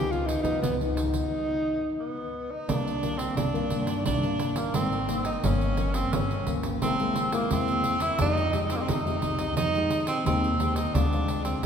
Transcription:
Already playing: C#2 C#3 F3 B3 D#4 G4
0.11 F4, pandeiro
0.26 D#4, pandeiro
0.42 C#2 F3 B3 D#4, pandeiro
0.62 C#2 G#2 B3, pandeiro
0.80 F3 B3 D#4, pandeiro
0.95 D#4, pandeiro
1.14 pandeiro
2.00 B3
2.51 D#4
2.68 C2 C3 D#3 A#3 D4, pandeiro
2.88 pandeiro
3.02 D#3 A#3 D4, pandeiro
3.18 C4, pandeiro
3.37 C2 G2 D4, pandeiro
3.54 D#3 A#3 D4, pandeiro
3.70 G2, pandeiro
3.87 pandeiro
4.05 C2 C3 D4, pandeiro
4.23 D#3 A#3 D4, pandeiro
4.39 pandeiro
4.56 A#3, pandeiro
4.74 G#1 G2 D#3 A#3 C4 D4, pandeiro
4.92 pandeiro
5.08 D#3 A#3 D4, pandeiro
5.25 D#4, pandeiro
5.43 G1 G2 F3 A#3 C#4, pandeiro
5.61 pandeiro
5.77 F3 A#3 C#4, pandeiro
5.94 C4, pandeiro
6.13 G1 G2 C#4, pandeiro
6.31 pandeiro
6.46 C#2 F3 A#3 C#4, pandeiro
6.63 pandeiro
6.82 C2 C3 G#3 A#3 C4 E4, pandeiro
6.99 G#3 A#3 E4, pandeiro
7.16 pandeiro
7.31 G#3 A#3 E4, pandeiro
7.51 E2 G#3 A#3 C4 E4, pandeiro
7.68 pandeiro
7.84 pandeiro
8.00 E4, pandeiro
8.18 F2 F3 G#3 D#4 G4, pandeiro
8.37 pandeiro
8.53 G#3 D#4 G4, pandeiro
8.70 C4, pandeiro
8.76 A#3
8.81 C4
8.88 F2 C3 D#4, pandeiro
9.06 G#3 D#4 G4, pandeiro
9.22 C2, pandeiro
9.39 pandeiro
9.56 F2 F3 D#4, pandeiro
9.75 G#3 D#4 G4, pandeiro
9.90 pandeiro
10.07 C4, pandeiro
10.25 D#2 C3 G#3 C4 D#4 G4, pandeiro
10.44 pandeiro
10.59 G#3 D#4 G4, pandeiro
10.76 D#4, pandeiro
10.94 D2 D3 G#3 C4 D4 F4, pandeiro
11.13 G#3 C4 F4, pandeiro
11.28 pandeiro
11.45 C4, pandeiro

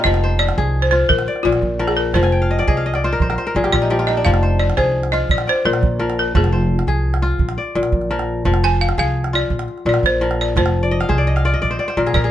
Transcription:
Already playing: A#3 C4 D#4 F4 G4 G#4 A#4 C5
0.04 F1 F3 D#5, calabash thump, calabash click
0.14 calabash click
0.24 C5
0.39 D5
0.49 calabash click
0.57 C2 G#4, calabash thump, calabash click
0.82 C5
0.91 F4 C5
1.09 A#1 A#4, calabash thump
1.19 calabash click
1.27 D5, calabash click
1.36 calabash click
1.43 A#1 A#2 F4
1.53 calabash click
1.62 A#1, calabash thump
1.79 F3 A#4, calabash click
1.88 G#4, calabash click
1.97 A#4
2.06 calabash click
2.14 F1 F3 C5, calabash thump, calabash click
2.23 G#5, calabash click
2.32 G5
2.42 F5
2.51 D#5
2.59 D5, calabash click
2.67 C2 G#4 D#5, calabash thump, calabash click
2.77 F5
2.86 D#5
2.94 D5, calabash click
3.04 F4 C5
3.13 A#4
3.20 A#1 C5, calabash thump
3.30 A#4, calabash click
3.38 C5, calabash click
3.46 A#4, calabash click
3.55 A#1 A#2 G#4
3.64 G4, calabash click
3.72 A#1 F4 D5, calabash thump
3.82 D#4
3.90 F3 G4, calabash click
3.99 F4, calabash click
4.07 D#4 D#5
4.17 D4, calabash click
4.25 F1 F3 F5, calabash thump, calabash click
4.34 calabash click
4.43 C5
4.59 D5
4.70 calabash click
4.77 C2 G#4 C5, calabash thump, calabash click
5.03 calabash click
5.12 F4 D#5
5.29 A#1 D5, calabash thump
5.38 calabash click
5.47 C5 D5, calabash click
5.55 calabash click
5.65 A#1 A#2 A#4
5.73 calabash click
5.82 A#1, calabash thump
5.99 F3 A#4, calabash click
6.10 calabash click
6.19 A#4
6.35 F1 F3 G#4, calabash thump
6.44 calabash click
6.53 C5
6.79 calabash click
6.87 C2 G#4, calabash thump
7.14 calabash click
7.22 F4
7.31 calabash click
7.39 A#1, calabash thump
7.49 calabash click
7.58 D5
7.75 A#1 A#2
7.83 calabash click
7.92 A#1, calabash thump
8.01 calabash click
8.11 F3 A#4
8.19 calabash click
8.45 F1 F3, calabash thump, calabash click
8.54 calabash click
8.64 C5 G#5
8.81 F5
8.89 calabash click
8.98 C2 G#4 F5, calabash thump, calabash click
9.24 calabash click
9.33 F4 D5
9.50 A#1, calabash thump
9.59 calabash click
9.68 calabash click
9.78 calabash click
9.85 A#1 A#2 D5
9.94 calabash click
10.03 A#1 C5, calabash thump
10.21 F3 A#4, calabash click
10.31 calabash click
10.41 D5
10.48 calabash click
10.56 F1 F3 C5, calabash thump, calabash click
10.66 calabash click
10.83 D5
10.91 D#5
11.00 F5, calabash click
11.09 C2 G#4 C5, calabash thump, calabash click
11.18 D5
11.27 D#5
11.36 F5, calabash click
11.45 F4 D5
11.54 D#5
11.62 A#1 D5, calabash thump
11.71 C5
11.79 D5, calabash click
11.88 C5, calabash click
11.97 A#1 A#2 A#4
12.06 G#4, calabash click
12.14 A#1 A#4 D5, calabash thump
12.24 G#4

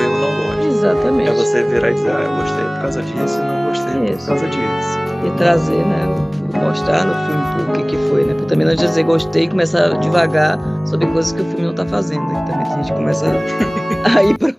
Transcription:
Already playing: G#1 G#2 G#3 C4 D#4 G#4 C5
0.57 C4 D#4 G#4
0.92 G#3 C4 D#4 F#4
1.66 G1
2.04 G#1 G#2 G#3 C#4 E4 F#4
2.13 G#4
2.81 E4
3.16 C#2 C#3 B3 C#4 F4 G#4
3.20 G#3 B3
3.91 F1
4.28 F#1 A3 C#4 F#4 G#4 A4
4.36 A4
5.05 A#3 C#4 G4
5.41 D#2 D#3 A#3 C#4 D#4 G4
6.16 G1
6.53 G#1 G#2 G#3 C#4 D#4 F#4 G#4
7.66 G#1 C3 G#3 A3 C4 D#4 G#4
7.73 C4
8.39 G1
8.77 G#1 G#3 C4 D#4 F#4
9.91 G#2 G#3 C4 D#4 F#4
10.65 G#1
11.02 A1 A2 A3 C#4 E4 A4
12.16 A5 C6
12.34 E5 G#5
12.52 F#5 A5
12.70 D#5 F#5
12.89 G#1 C#5 E5
13.09 A4 C#5
13.26 A1 A2 A3 C#4 F#4 A4
13.30 F#4 A4 C#5
14.06 A4

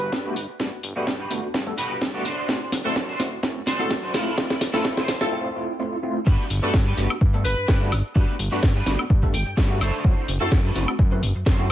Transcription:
Already playing: G1 B4
0.12 G2, kick, snare
0.25 A3 B3 D4 F#4 G4 B4
0.36 G1, open hi-hat
0.49 muted clean electric guitar stroke
0.59 G2 A3 B3 D4 F#4, kick, snare
0.83 G1, open hi-hat
0.96 G2 A3 B3 D4 F#4 G4 B4
1.07 G2, kick, snare
1.19 F#4 G4 B4
1.30 G1 A3 B3 D4 F#4, open hi-hat
1.43 muted clean electric guitar stroke
1.54 G2, kick, snare
1.67 A3 B3 D4 A4, kick
1.77 G1 F#4 G4 B4, open hi-hat
2.01 G2, kick, snare
2.14 A3 B3 D4 F#4 G4 A4
2.25 F#1 D4 F#4 C5, open hi-hat
2.48 F#2 A3 C4 E4 F#4, kick, snare
2.72 F#1, snare, open hi-hat
2.84 F#2 A3 C4 D4 E4 F#4 A4 C5
2.96 F#2, kick, snare
3.08 D4 F#4 C5
3.19 F#1 A3 C4 E4 F#4, snare, open hi-hat
3.32 muted clean electric guitar stroke
3.43 F#2 A3 C4 E4 F#4, kick, snare
3.66 F#1 D4 F#4 C5, snare, open hi-hat
3.79 A3 C4 E4 F#4 A4
3.90 F#2, kick, snare
4.02 D4 F#4 C5
4.13 F1 A3 C4 E4 F4 A4, snare, open hi-hat
4.37 F2 A3 C4 E4 F4, kick, snare
4.50 snare
4.61 F1, snare, open hi-hat
4.73 F2 A3 C4 E4 F4 A4, snare
4.84 F2 A3 C4 E4 F4, kick, snare
4.97 E4 F4 C5, snare
5.08 F1, snare, open hi-hat
5.21 A3 C4 E4 F4 A4, muted clean electric guitar stroke, snare
5.32 A3 C4 E4 F4
5.56 A3 C4 E4 F4
5.79 A3 C4 E4 F4
6.03 A3 C4 E4 F4
6.26 G2 A3 B3 D4 F#4 G4 B4, kick, crash, shaker
6.40 shaker
6.50 G1, open hi-hat, shaker
6.62 G2 A3 B3 D4 F#4 G4 A4 B4, shaker
6.74 G2, kick, snare, shaker
6.86 D4 F#4 G4 B4, shaker
6.97 G1 A3 B3 D4 F#4, open hi-hat, shaker
7.10 high woodblock, shaker
7.21 G2, kick, shaker
7.33 A3 B3 D4 A4, muted clean electric guitar stroke, shaker
7.44 G1 B4, muted clean electric guitar stroke, open hi-hat, shaker
7.57 G2, muted clean electric guitar stroke, shaker
7.68 G2 D4 F#4 G4 B4, kick, snare, shaker
7.81 A3 B3 D4 F#4, shaker
7.92 G1, open hi-hat, high woodblock, shaker
8.05 shaker
8.15 G2 A3 B3 D4 F#4 G4 B4, kick, shaker
8.29 shaker
8.39 G1, open hi-hat, shaker
8.51 G2 A3 B3 D4 F#4 G4 B4, shaker
8.63 G2, kick, snare, shaker
8.75 D4 F#4 G4 B4, shaker
8.86 G1 A3 B3 D4 F#4, snare, open hi-hat, shaker
8.99 high woodblock, shaker
9.10 G2, kick, shaker
9.22 A3 B3 D4 A4, muted clean electric guitar stroke, kick, shaker
9.33 G1 G5, muted clean electric guitar stroke, open hi-hat, shaker
9.46 G2, muted clean electric guitar stroke, shaker
9.57 G2 D4 F#4 G4 B4 F#5, kick, snare, shaker
9.70 A3 B3 D4 F#4, shaker
9.80 F#1 D4 F#4 A4 C5 E5, open hi-hat, high woodblock, shaker
9.94 shaker
10.04 F#2 A3 C4 E4 F#4, kick, shaker
10.18 shaker
10.28 F#1, open hi-hat, shaker
10.40 F#2 A3 C4 D4 E4 F#4 A4 C5, shaker
10.52 F#2, kick, snare, shaker
10.64 D4 F#4 A4 B4, shaker
10.75 F#1 A3 C4 E4 F#4, open hi-hat, shaker
10.88 high woodblock, shaker
10.99 F#2, kick, shaker
11.11 A3 C4 E4 B4, muted clean electric guitar stroke, shaker
11.22 F#1, muted clean electric guitar stroke, open hi-hat, shaker
11.35 F#2, muted clean electric guitar stroke, shaker
11.46 F#2 D4 F#4 A4 C5, kick, snare, shaker
11.59 A3 C4 E4 F#4, shaker

